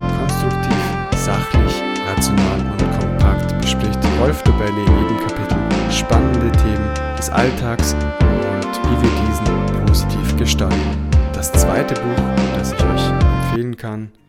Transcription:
Already playing: F1 G3 C4 D4 F4 A4
0.09 closed hi-hat
0.29 G4, closed hi-hat
0.51 closed hi-hat
0.71 snare, closed hi-hat
0.92 closed hi-hat
1.12 F1 A4, closed hi-hat
1.34 closed hi-hat
1.53 F1 G3 C4 D4 F4 A4, kick, closed hi-hat
1.76 closed hi-hat
1.96 closed hi-hat
2.17 C2, closed hi-hat
2.38 snare, closed hi-hat
2.59 closed hi-hat
2.78 F1 F3 G3 C4 D4 A4, closed hi-hat
3.01 closed hi-hat
3.21 D4, kick, closed hi-hat
3.43 closed hi-hat
3.62 C2 C4, closed hi-hat
3.84 closed hi-hat
4.04 D2, snare, closed hi-hat
4.26 closed hi-hat
4.46 A1 E4, kick, closed hi-hat
4.67 closed hi-hat
4.86 D2 F3 C4 D4 E4 A4, kick, closed hi-hat
5.09 closed hi-hat
5.29 D4, closed hi-hat
5.51 A1, closed hi-hat
5.71 C4, snare, closed hi-hat
5.92 closed hi-hat
6.11 D2 F3 C4 D4 E4 A4, kick, closed hi-hat
6.34 closed hi-hat
6.54 C4, kick, closed hi-hat
6.76 closed hi-hat
6.96 closed hi-hat
7.17 closed hi-hat
7.37 snare, closed hi-hat
7.59 closed hi-hat
7.79 D2 D4, closed hi-hat
8.01 closed hi-hat
8.20 G1 G3 A#3 C4 F4 A4, kick, closed hi-hat
8.42 closed hi-hat
8.62 F4, closed hi-hat
8.84 D2, closed hi-hat
9.04 F4, snare, closed hi-hat
9.26 closed hi-hat
9.45 G1 G3 A#3 C4 F4 A4, closed hi-hat
9.68 closed hi-hat
9.87 kick, closed hi-hat
10.09 closed hi-hat
10.29 D2, closed hi-hat
10.51 closed hi-hat
10.71 snare, closed hi-hat
10.93 closed hi-hat
11.12 C4, kick, closed hi-hat
11.34 closed hi-hat
11.53 F1 G3 C4 D4 F4 A4, kick, closed hi-hat
11.76 closed hi-hat
11.96 closed hi-hat
12.17 C2, closed hi-hat
12.37 snare, closed hi-hat
12.59 closed hi-hat
12.73 A4
12.78 F1 G3 C4 D4 F4 G4 A4, kick, closed hi-hat
13.01 closed hi-hat
13.21 F4, kick, closed hi-hat
13.43 closed hi-hat

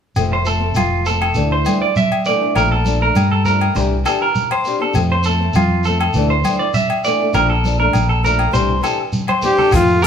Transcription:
0.16 F1 F3 A3 C4, muted conga, low agogo, shekere
0.33 C5
0.45 F3 A3 C4 A4, shekere
0.60 A3 C4
0.75 F1 F4, high conga, low agogo, shekere
1.05 F3 A3 C4 A4, shekere
1.22 A4, low agogo
1.34 D2 E3 A3 D4, muted conga, shekere
1.52 C5
1.64 E3 A3 D4, muted conga, high conga, low agogo, shekere
1.82 D5
1.96 E5, high conga, shekere
2.12 low agogo
2.25 E3 A3 D4 D5, shekere
2.42 A3 D4
2.55 A#1 F3 A3 D4 A#4, muted conga, low agogo, shekere
2.72 A4
2.84 F3 A3 D4, high conga, shekere
3.01 A3 D4 A#4
3.15 G2, high conga, low agogo, shekere
3.31 A4
3.45 F3 A3 D4 A#4, muted conga, low conga, shekere
3.61 low agogo
3.75 C2 E3 D4 G4, muted nylon-string guitar stroke, muted clean electric guitar stroke, muted conga, shekere
4.05 E3 D4 G4 A4, low agogo, shekere
4.22 A#4
4.35 high conga, shekere
4.51 C5, low agogo
4.65 C4 D4 G4, muted nylon-string guitar stroke, shekere
4.79 C4 D4 G4 A4
4.93 F2 F3 A3 C4, muted conga, low agogo, shekere
5.12 C5
5.23 F3 A3 C4 A4, shekere
5.40 A3 C4
5.54 F2 F4, high conga, low agogo, shekere
5.84 F3 A3 A4, muted conga, shekere
5.89 C4
6.00 A4, low agogo
6.13 D2 E3 A3 D4, muted conga, shekere
6.30 C5
6.44 E3 A3, muted conga, high conga, low agogo, shekere
6.48 D4
6.59 D5
6.74 E5, high conga, shekere
6.90 low agogo
7.04 E3 A3 D4 D5, shekere
7.20 A3 D4
7.33 A#1 F3 A3 D4 A#4, muted conga, low agogo, shekere
7.50 A4
7.64 F3 D4, muted nylon-string guitar stroke, high conga, shekere
7.79 A3 D4 A#4
7.93 A#1, high conga, low agogo, shekere
8.09 A4
8.23 F3 A3 D4 A#4, muted conga, low conga, shekere
8.39 low agogo
8.51 C2 E3 C4 D4 G4 C5, muted conga, shekere
8.81 E3 C4 D4 G4 A4, muted conga, low agogo, shekere
9.13 high conga, shekere
9.28 C5, high conga, low agogo
9.41 E3 C4 D4 G4, low conga, shekere
9.57 C4 D4 G4 A4, low conga
9.71 F2 A3 C4 F4, muted clean electric guitar stroke, kick, cross-stick, closed hi-hat, muted conga, low agogo, shekere
9.88 shekere
10.02 A3 C4 A4 A#4, closed hi-hat, shekere

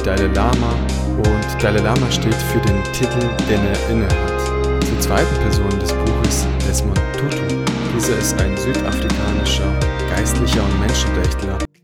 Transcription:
Already playing: C2 C3 G3 A#3 C4 D#4 G4 A#4 C5
0.00 G4, closed hi-hat
0.17 D#4 A#4 D5, closed hi-hat
0.35 C4, snare, closed hi-hat
0.53 A#3, snare, closed hi-hat
0.71 A#4, closed hi-hat
0.89 G4, open hi-hat
1.06 D#4
1.24 F3 G#3 C4 F4 G#4 C5 F5, kick, closed hi-hat
1.42 C5, closed hi-hat
1.60 G#4 A#4, closed hi-hat
1.78 F4, closed hi-hat
1.96 C4, snare, closed hi-hat
2.14 F5, closed hi-hat
2.32 F4 G#4 C5, open hi-hat
2.49 G#4, closed hi-hat
2.67 C5 F5, kick, closed hi-hat
2.85 C5, closed hi-hat
3.03 F4 G#4 D5, closed hi-hat
3.21 F4, closed hi-hat
3.39 C4, snare, closed hi-hat
3.57 F5, closed hi-hat
3.74 A#4 C5, open hi-hat
3.92 G#4
4.10 F4 G#4 C5 F5, kick, closed hi-hat
4.28 C5, closed hi-hat
4.46 G#4, closed hi-hat
4.64 F4, closed hi-hat
4.82 C4, snare, closed hi-hat
4.99 F5, closed hi-hat
5.17 F4 G#4 C5, open hi-hat
5.35 G#4, closed hi-hat
5.53 F5, kick, closed hi-hat
5.71 C5, closed hi-hat
5.89 F4 G#4 D5, closed hi-hat
6.06 F4, snare, closed hi-hat
6.24 C4, snare, closed hi-hat
6.42 F5, closed hi-hat
6.60 C5, open hi-hat
6.78 G#4, closed hi-hat
6.96 C2 C3 G3 A#3 D#4 A#4 C5 D5, kick, closed hi-hat
7.14 G4, closed hi-hat
7.31 D#4 A#4, closed hi-hat
7.49 C4, closed hi-hat
7.67 A#3, snare, clap, closed hi-hat
7.85 A#4, closed hi-hat
8.03 D#4 G4 A#4 C5, open hi-hat
8.21 D#4, closed hi-hat
8.39 A#4 C5, kick, closed hi-hat
8.57 G4, closed hi-hat
8.74 D#4 A#4 D5, closed hi-hat
8.92 C4, closed hi-hat
9.10 A#3, snare, clap, closed hi-hat
9.28 A#4, closed hi-hat
9.46 G4 A#4, open hi-hat
9.64 D#4
9.81 D#4 G4 A#4 C5, kick, closed hi-hat
9.99 G4, closed hi-hat
10.17 D#4, closed hi-hat
10.35 C4, closed hi-hat
10.53 A#3, snare, clap, closed hi-hat
10.71 A#4, closed hi-hat
10.89 D#4 G4 A#4 C5, open hi-hat
11.06 D#4, closed hi-hat
11.24 A#4, kick, closed hi-hat
11.42 G4, closed hi-hat
11.60 D#4 A#4 D5, closed hi-hat

